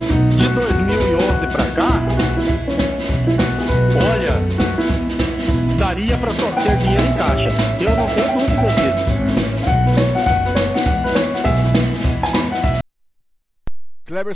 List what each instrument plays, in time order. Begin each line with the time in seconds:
Already playing: upright piano E4
0.00 steel-string acoustic guitar A3, snare
0.05 steel-string acoustic guitar B2, upright piano D#4, snare
0.10 upright bass B1, steel-string acoustic guitar D#3 A3 B3 F#4, kick, snare
0.29 steel-string acoustic guitar A3 B3 F#4, snare
0.39 steel-string acoustic guitar D#3 A3 B3 F#4, upright piano F#4, kick, snare, hi-hat pedal
0.59 steel-string acoustic guitar A3 B3 F#4, snare
0.65 upright piano F#4, snare
0.70 upright bass F#1, steel-string acoustic guitar B2 D#3 A3 B3 F#4, kick, snare
0.89 steel-string acoustic guitar A3 B3 F#4, upright piano B4, snare
0.99 steel-string acoustic guitar D#3 A3 B3 F#4, upright piano B4, kick, snare, hi-hat pedal
1.17 steel-string acoustic guitar A3 B3 F#4, upright piano G#4, snare
1.28 steel-string acoustic guitar E2 B2 E3 G#3 B3 E4, upright bass E2, upright piano F#4, kick, snare
1.48 steel-string acoustic guitar E3 G#3 B3 E4, snare
1.59 steel-string acoustic guitar E3 G#3 B3 E4, kick, snare, hi-hat pedal
1.77 steel-string acoustic guitar E3 G#3 B3 E4, upright piano E4, snare
1.84 snare
1.88 upright bass B1, steel-string acoustic guitar E2 B2 E3 G#3 B3 E4, upright piano E4, kick, snare
2.07 steel-string acoustic guitar E3 G#3 B3 E4, upright piano G#4, snare
2.17 steel-string acoustic guitar E3 G#3 B3 E4, upright piano F#4, kick, snare, hi-hat pedal
2.36 steel-string acoustic guitar G#3 B3 E4, upright piano E4, snare
2.41 steel-string acoustic guitar E3, snare
2.47 steel-string acoustic guitar E2 B2 E3 G#3 B3 E4, upright bass E2, upright piano E4, kick, snare
2.67 steel-string acoustic guitar E3 G#3 B3 E4, upright piano C#4, snare
2.78 steel-string acoustic guitar E3 G#3 B3 E4, upright piano C#4, kick, snare, hi-hat pedal
2.98 steel-string acoustic guitar E3 G#3 B3 E4, snare
3.04 snare
3.08 upright bass B1, steel-string acoustic guitar E2 B2 E3 G#3 B3 E4, kick, snare
3.27 steel-string acoustic guitar E3 G#3 B3 E4, upright piano E4, snare
3.38 steel-string acoustic guitar E3 G#3 B3 E4, upright piano F#4, kick, snare, hi-hat pedal
3.58 steel-string acoustic guitar E3 G#3 B3 E4, upright piano G#4, snare
3.65 steel-string acoustic guitar B2 D#3, upright piano B4, snare
3.69 upright bass B1, steel-string acoustic guitar A3 B3 F#4, kick, snare
3.88 steel-string acoustic guitar A3 B3 F#4, snare
3.98 steel-string acoustic guitar D#3 A3 B3 F#4, upright piano B4, kick, snare, hi-hat pedal
4.18 steel-string acoustic guitar A3 B3 F#4, snare
4.24 upright piano A4, snare
4.29 upright bass F#2, steel-string acoustic guitar B2 D#3 A3 B3 F#4, kick, snare
4.48 steel-string acoustic guitar A3 B3 F#4, snare
4.58 steel-string acoustic guitar D#3 A3 B3 F#4, upright piano F#4, kick, snare, hi-hat pedal
4.77 steel-string acoustic guitar A3 B3 F#4, upright piano E4, snare
4.85 steel-string acoustic guitar E2 B2 E3, snare
4.89 upright bass E2, steel-string acoustic guitar G#3 B3 E4, kick, snare
5.08 steel-string acoustic guitar E3 G#3 B3 E4, snare
5.18 steel-string acoustic guitar E3 G#3 B3 E4, kick, snare, hi-hat pedal
5.38 steel-string acoustic guitar E3 G#3 B3 E4, snare
5.44 upright piano E4, snare
5.48 upright bass B1, steel-string acoustic guitar E2 B2 E3 G#3 B3 E4, kick, snare
5.68 steel-string acoustic guitar E3 G#3 B3 E4, snare
5.78 kick, crash
6.08 steel-string acoustic guitar E2 B2 E3 G#3 B3 E4, upright bass E2, kick, snare
6.27 steel-string acoustic guitar E3 G#3 B3 E4, snare
6.34 snare
6.38 steel-string acoustic guitar E3 G#3 B3 E4, snare, hi-hat pedal
6.52 upright piano F#5
6.56 steel-string acoustic guitar E3 G#3 B3 E4, upright piano B4 G5, snare
6.67 upright bass B1, steel-string acoustic guitar E2 B2 E3 G#3 B3 E4, upright piano B4 G5, kick, snare
6.78 snare
6.86 steel-string acoustic guitar E3 G#3 B3 E4, upright piano B4 G5, snare
6.96 steel-string acoustic guitar E3 G#3 B3, upright piano G#4 E5, snare, hi-hat pedal
7.00 steel-string acoustic guitar E4
7.16 steel-string acoustic guitar G#3 B3 E4, upright piano G#4 E5, snare
7.20 steel-string acoustic guitar E3, snare
7.26 upright bass A1, steel-string acoustic guitar A2 E3 A3 C#4 E4, upright piano G4 E5, kick, snare
7.45 steel-string acoustic guitar A3 C#4 E4, upright piano E5, snare
7.54 snare
7.58 steel-string acoustic guitar E3 A3 C#4 E4, snare, hi-hat pedal
7.77 steel-string acoustic guitar A3 C#4 E4, snare
7.86 upright bass E2, steel-string acoustic guitar A2 E3 A3 C#4 E4, upright piano E5, kick, snare
7.98 upright piano G5, snare
8.07 steel-string acoustic guitar A3 C#4 E4, upright piano E5, snare
8.17 steel-string acoustic guitar E3 A3 C#4 E4, upright piano E5, snare, hi-hat pedal
8.28 upright piano G5
8.37 steel-string acoustic guitar A3 C#4 E4, upright piano E5, snare
8.43 snare
8.47 upright bass A1, steel-string acoustic guitar A2 E3 A3 C#4 E4, upright piano E5, kick, snare
8.58 upright piano G5
8.66 steel-string acoustic guitar A3 C#4 E4, upright piano E5, snare
8.77 upright bass F#1, steel-string acoustic guitar E3 A3 C#4 E4, upright piano E5, snare, hi-hat pedal
8.96 steel-string acoustic guitar A3 C#4 E4, snare
9.07 upright bass G#1, steel-string acoustic guitar A2 E3 A3 C#4 E4, kick, snare
9.26 steel-string acoustic guitar A3 C#4 E4, snare
9.36 upright bass A1, steel-string acoustic guitar E3 A3 C#4 E4, snare, hi-hat pedal
9.56 steel-string acoustic guitar A3 C#4 E4, snare
9.62 upright piano F5, snare
9.67 upright bass B1, steel-string acoustic guitar B2 D#3 A3 B3 F#4, upright piano F#5, kick, snare
9.86 steel-string acoustic guitar A3 B3 F#4, upright piano B4, snare
9.93 steel-string acoustic guitar D#3, snare
9.97 steel-string acoustic guitar A3 B3 F#4, upright piano C#5, snare, hi-hat pedal
10.15 steel-string acoustic guitar A3 B3 F#4, upright piano F#5, snare
10.22 upright piano F5
10.26 upright bass F#1, steel-string acoustic guitar B2 D#3 A3 B3 F#4, upright piano F#5, kick, snare
10.45 steel-string acoustic guitar A3 B3 F#4, upright piano B4, snare
10.55 steel-string acoustic guitar D#3 A3 B3 F#4, upright piano C#5, snare, hi-hat pedal
10.74 steel-string acoustic guitar A3 B3 F#4, upright piano F#5, snare
10.85 steel-string acoustic guitar E2 B2 E3 G#3 B3 E4, upright bass E2, upright piano F#5, kick, snare
11.04 steel-string acoustic guitar E3 G#3 B3 E4, upright piano B4, snare
11.11 steel-string acoustic guitar E3 G#3, upright piano C#5, snare
11.16 steel-string acoustic guitar B3 E4, snare, hi-hat pedal
11.34 steel-string acoustic guitar E3 G#3 B3 E4, upright piano F#5, snare
11.44 upright bass B1, steel-string acoustic guitar E2 B2 E3 G#3 B3 E4, upright piano G#4 E5, kick, snare
11.55 snare
11.64 steel-string acoustic guitar E3 G#3 B3 E4, snare
11.74 steel-string acoustic guitar E3 G#3 B3 E4, snare, hi-hat pedal
11.94 steel-string acoustic guitar E3 G#3 B3 E4, snare
12.00 snare
12.04 steel-string acoustic guitar E2 B2 E3 G#3 B3 E4, upright bass E2, kick, snare
12.23 steel-string acoustic guitar E3 G#3 B3 E4, upright piano G#5, snare
12.33 steel-string acoustic guitar E3 G#3 B3 E4, upright piano B5, snare, hi-hat pedal
12.52 steel-string acoustic guitar E3 G#3 B3 E4, upright piano F#5, snare
12.62 upright bass B1, steel-string acoustic guitar E2 B2 E3 G#3 B3 E4, upright piano E5, kick, snare
12.74 snare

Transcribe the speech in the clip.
de 2011 para cá, olha, daria para ter dinheiro em caixa. Eu não tenho dúvidas disso. Kleber